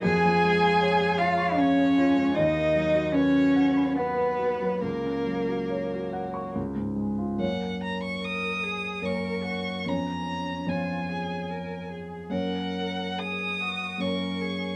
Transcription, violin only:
\new Staff \with { instrumentName = "Violin" } { \time 3/4 \key fis \major \tempo 4 = 73 gis''4. eis''8 cis''4 | dis''4 cis''4 b'4 | ais'2 r4 | fis''8 ais''16 cis'''16 dis'''4 cis'''4 |
ais''4 gis''4. r8 | fis''4 dis'''4 cis'''4 | }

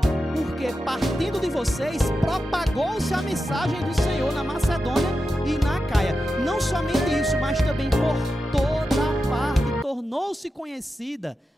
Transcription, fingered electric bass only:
\new Staff \with { instrumentName = "Fingered electric bass" } { \clef bass \time 6/8 \key aes \major \tempo 4. = 61 ees,4. bes,,4. | aes,,4. ees,4. | aes,,4 g,,8 f,,8 f,,8 g,,8 | f,,4 g,,8 f,,8 g,,8 aes,,8 |
bes,,4 aes,,8 g,,8 c,8 d,8 | }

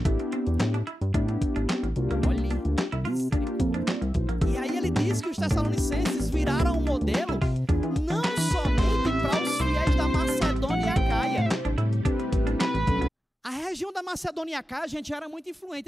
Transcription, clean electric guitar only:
\new Staff \with { instrumentName = "Clean electric guitar" } { \time 4/4 \key c \mixolydian \tempo 4 = 110 a16 r16 c'16 r8 d'16 e'16 r16 d'16 r8 d'16 c'16 r8 bes16 | c'16 r16 d'16 r8 e'16 f'16 r16 d'16 r8 d'16 c'16 r8 bes16 | a16 r16 c'16 r8 d'16 e'16 r16 d'16 r8 d'16 c'16 r8 bes16 | c'16 r16 d'16 r8 e'16 f'16 r16 d'16 r8 d'16 b16 r8 d'16 |
\key a \minor a16 r16 c'16 r8 d'16 e'16 r16 d'16 r8 d'16 c'16 r8 a16 | a16 r16 c'16 r8 d'16 e'16 r16 d'16 r8 d'16 c'16 r8 b16 | }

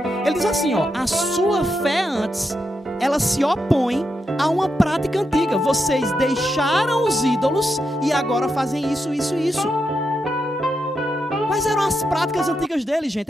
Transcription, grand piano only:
\new Staff \with { instrumentName = "Grand piano" } { \time 12/8 \key d \dorian \tempo 4. = 57 <g f' a' b' e''>8 <g f' a' b' f''>8 <g f' a' b' d''>8 <g f' a' b' d''>8 <g f' a' b' e''>8 <g f' a' b' d''>8 <g f' a' b' d''>8 <g f' a' b' e''>8 <g f' a' b' f''>8 <g f' a' b' f''>8 <g f' a' b' d''>8 <g f' a' b' d''>8 | <d fis' a' c'' e''>8 <d fis' a' c'' d''>8 <d fis' a' c'' e''>8 <d fis' a' c'' e''>8 <d fis' a' c'' e''>8 <d fis' a' c'' e''>8 <d fis' a' c'' fis''>8 <d fis' a' c'' e''>8 <d fis' a' c'' fis''>8 <d fis' a' c'' e''>8 <d fis' a' c'' e''>8 <d fis' a' c'' d''>8 | <d fis' a' c'' fis''>8 <d fis' a' c'' e''>8 <d fis' a' c'' e''>8 <d fis' a' c'' e''>8 <d fis' a' c'' e''>8 <d fis' a' c'' fis''>8 <d fis' a' c'' e''>8 <d fis' a' c'' e''>8 <d fis' a' c'' e''>8 <d fis' a' c'' fis''>8 <d fis' a' c'' e''>8 <d fis' a' c'' e''>8 | }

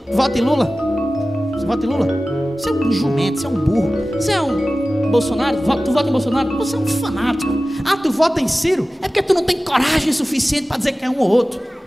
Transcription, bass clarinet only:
\new Staff \with { instrumentName = "Bass clarinet" } { \clef bass \time 5/4 \key cis \minor \tempo 4 = 163 cis,4 gis,4 cis,4 gis,4 cis,4 | fis,4 cis4 fis,4 cis4 fis,4 | cis,4 gis,4 cis,4 gis,4 cis,4 | cis,4 gis,4 cis,4 gis,4 cis,4 |
cis,8 r1 r8 | }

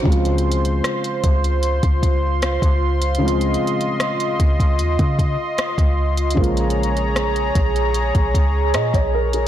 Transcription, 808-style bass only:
\new Staff \with { instrumentName = "808-style bass" } { \clef bass \time 4/4 \key des \major \tempo 4 = 76 des,4 r8 des,8. des,4 des,8.~ | des,8 r4 des,8 ees,16 des8 r8 des,8. | bes,,4. bes,,8. bes,,16 des,8 bes,16 bes,,8. | }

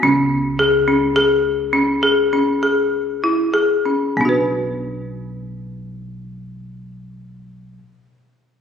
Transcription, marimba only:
\new Staff \with { instrumentName = "Marimba" } { \time 7/4 \key b \dorian \tempo 4 = 94 cis'4 gis'8 cis'8 gis'4 cis'8 gis'8 cis'8 gis'4 e'8 gis'8 cis'8 | <b d' fis' b'>1.~ <b d' fis' b'>4 | }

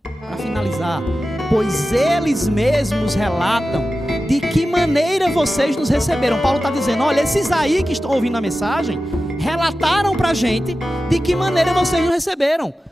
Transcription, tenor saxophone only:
\new Staff \with { instrumentName = "Tenor saxophone" } { \time 4/4 \key g \major \tempo 4 = 179 r8 a8 b8 c'2 e'8 | fis'8 g'2 r4. | r8 d'4 e'2~ e'8 | e'8 r8 e'8 r8 e'8 r4 e'8 |
g4 r8 a8 b8 d'4 cis'8 | c'8 e'4. r2 | r1 | r1 |
b4 r8 c'8 d'8 fis'4 e'8 | }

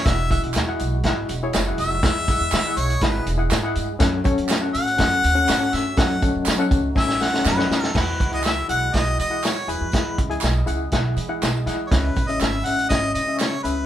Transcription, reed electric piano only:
<<
  \new Staff \with { instrumentName = "Reed electric piano" } { \time 4/4 \key e \major \tempo 4 = 122 <e' gis' fis''>8 <e' gis' fis''>8 r16 <e' gis' fis''>8 r16 <e' gis' fis''>8 r16 <e' gis' cis''>8 <e' gis' fis''>8 r16 | <e' gis' fis''>8 <e' gis' fis''>8 r16 <e' gis' fis''>8 r16 <e' gis' fis''>8 r16 <e' gis' fis''>8 <e' gis' fis''>8 r16 | <cis' a' fis''>8 <cis' a' cis''>8 r16 <cis' a' fis''>8 r16 <cis' a' fis''>8 r16 <cis' a' fis''>8 <cis' a' fis''>8 r16 | <cis' a' fis''>8 <cis' a' fis''>8 r16 <cis' a' fis''>8 r16 <cis' a' gis''>8 r16 <cis' a' fis''>8 <cis' a' fis''>8 r16 |
<e' gis' fis''>8 r16 <e' gis' fis''>8 r16 <e' gis' fis''>8 <e' gis' fis''>8 r16 <e' gis' fis''>8 r16 <e' gis' gis''>8 | <e' gis' fis''>8 r16 <e' gis' gis''>8 r16 <e' gis' fis''>8 <e' gis' fis''>8 r16 <e' gis' fis''>8 r16 <e' gis' fis''>8 | <cis' gis' e''>8 r16 <cis' gis' e''>8 r16 <cis' gis' e''>8 <cis' gis' e''>8 r16 <cis' gis' e''>8 r16 <cis' gis' e''>8 | }
  \new Staff \with { instrumentName = "Reed electric piano" } { \clef bass \time 4/4 \key e \major e4. r2 r8 | e4. r2 r8 | r1 | r1 |
e4. r2 r8 | e4. r2 r8 | cis4. r2 r8 | }
>>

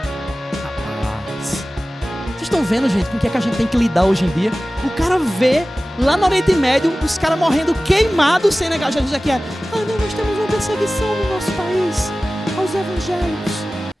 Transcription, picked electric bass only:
\new Staff \with { instrumentName = "Picked electric bass" } { \clef bass \time 4/4 \key aes \mixolydian \tempo 4 = 121 des,8 des8 des,8 des16 r16 des,8 des8 des,8 des8 | bes,,8 bes,8 bes,,8 bes,16 r16 bes,,8 bes,8 bes,,8 bes,8 | bes,,8 bes,8 bes,,8 bes,16 r16 bes,,8 bes,8 bes,,8 d,8 | ees,8 ees8 ees,8 ees16 r16 ees,8 ees8 ees,8 ees8 |
f,8 f8 f,8 f16 r16 f,8 ees,8 f,8 a,8 | aes,8 aes,8 aes,8 aes,8 aes,8 aes,8 aes,8 aes,8 | aes,8 aes,8 aes,8 aes,8 aes,8 aes,8 aes,8 ges,8 | }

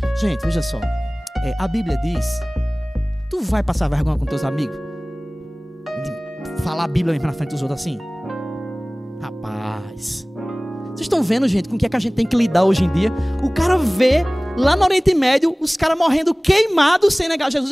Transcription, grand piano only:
\new Staff \with { instrumentName = "Grand piano" } { \time 4/4 \key ees \minor \tempo 4 = 113 des''8. ees''8. f''4 ges''4 f''8 | ees''8 ees''2. r8 | des''2. ees''4~ | ees''2.~ ees''8 r8 |
r1 | r1 | des'4. ees'4. r8 ees'8 | }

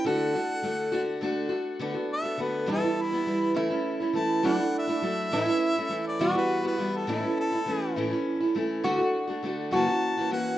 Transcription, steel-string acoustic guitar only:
\new Staff \with { instrumentName = "Steel-string acoustic guitar" } { \time 6/8 \key d \major \tempo 4. = 68 <d a d' fis'>8 <a d' fis'>8 <d a d' fis'>8 <d a d' fis'>8 <d a d' fis'>8 <a d' fis'>8 | <d a b fis'>16 <a b fis'>8 <a b fis'>16 <d a b fis'>8 <e, b, e g b e'>16 <e g b e'>8 <e g b e'>16 <e g b e'>8 | <e a cis' e'>16 <a cis' e'>8 <a cis' e'>16 <e a cis' e'>8 <fis a d' e'>16 <a d' e'>8 <a d' e'>16 <fis a d' e'>8 | <a, e a cis' e'>16 <a cis' e'>8 <a cis' e'>16 <e a cis' e'>8 <e, b, e g b fis'>16 <e g b fis'>8 <e g b fis'>16 <e g b fis'>8 |
<a, e a cis' e'>16 <a cis' e'>8 <a cis' e'>16 <e a cis' e'>8 <a, e a cis' e'>16 <a cis' e'>8 <a cis' e'>16 <e a cis' e'>8 | <d a d' fis'>16 <a d' fis'>8 <a d' fis'>16 <d a d' fis'>8 <fis, cis e ais cis' fis'>16 <e ais cis' fis'>8 <e ais cis' fis'>16 <e ais cis' fis'>8 | }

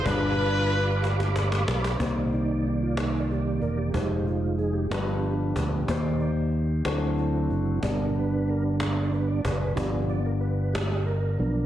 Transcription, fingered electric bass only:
\new Staff \with { instrumentName = "Fingered electric bass" } { \clef bass \time 6/8 \key c \minor \tempo 4. = 62 g,,2~ g,,8 b,,8 | c,2~ c,8 e,,8 | f,,4. g,,4 d,8 | ees,4. d,4 fis,,8 |
g,,2~ g,,8 fis,,8 | g,,2~ g,,8 b,,8 | }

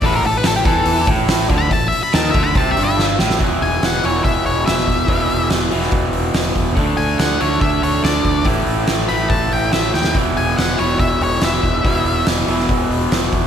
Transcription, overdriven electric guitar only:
\new Staff \with { instrumentName = "Overdriven electric guitar" } { \clef bass \time 4/4 \key a \major \tempo 4 = 142 a,8 a,8 a,8 e4 a,4 d8 | a,8 r8 dis8 d8 c8 g,4 a,8 | <e, b, e>4. <e, b, e>2~ <e, b, e>8 | <e, b, e>4. <e, b, e>2~ <e, b, e>8 |
<d a d'>4. <d a d'>2~ <d a d'>8 | <a, e a>4. <a, e a>2~ <a, e a>8 | <e, b, e>4. <e, b, e>2~ <e, b, e>8 | <e, b, e>4. <e, b, e>2~ <e, b, e>8 | }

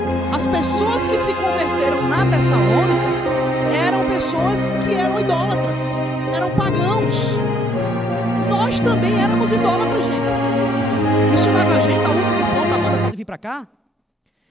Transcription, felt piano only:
\new Staff \with { instrumentName = "Felt piano" } { \time 6/8 \key c \phrygian \tempo 4. = 55 <f, c''>8 c'8 aes'8 c''8 f''8 c''8 | c,8 c'8 g''8 c''8 ees''8 c''8 | c,8 c'8 g'8 c''8 ees''8 c''8 | bes,,8 des8 bes'8 des''8 f''8 des''8 |
bes,,8 des'8 bes'8 des''8 f''8 des''8 | aes,8 ees'8 ees''8 aes'8 aes''8 ees''8 | }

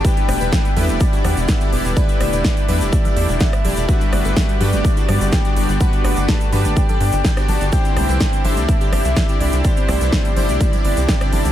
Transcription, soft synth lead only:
\new Staff \with { instrumentName = "Soft synth lead" } { \time 4/4 \key g \major \tempo 4 = 125 g''8 g''4 e''8 d''8 fis''8 e''8 b'8 | d''8 d''2~ d''8 e''4 | e''4. d''8 d''4 g''4 | fis''4 a''4 g''4 r8 a''8 |
g''8 g''4 e''4~ e''16 e''8. d''8~ | d''2. g''8 a''8 | }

